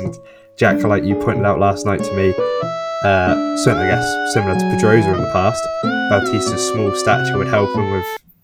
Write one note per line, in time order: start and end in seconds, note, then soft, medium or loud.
0.05 0.65 E3 medium
0.70 1.29 G#3 medium
0.70 2.65 D4 medium
1.10 2.60 G#4 medium
1.35 1.94 B2 medium
1.99 2.58 G#3 medium
1.99 2.42 C#5 medium
2.38 2.60 B4 medium
2.38 2.63 D5 medium
2.62 3.21 E3 medium
2.62 3.07 E5 loud
3.06 3.27 G#5 loud
3.26 3.85 G#3 medium
3.26 5.16 D4 medium
3.26 3.67 E5 medium
3.67 5.16 G#4 medium
3.71 4.30 F#5 loud
3.90 4.49 B2 medium
4.33 5.09 G#5 loud
4.55 4.93 F#3 medium
4.94 5.18 E3 medium
5.13 5.20 D#5 medium
5.18 5.78 D3 medium
5.18 5.82 E5 loud
5.83 6.42 A3 medium
5.83 7.75 C4 medium
5.83 6.28 F#5 loud
6.22 7.72 F#4 medium
6.28 6.50 E5 loud
6.46 7.05 A2 medium
6.46 6.77 D5 medium
6.77 6.90 C#5 medium
6.88 7.14 D5 medium
7.11 7.49 C3 medium
7.11 7.36 F#5 medium
7.35 7.59 D5 medium
7.57 7.79 B4 medium
7.74 8.17 A2 medium
7.74 8.17 A4 medium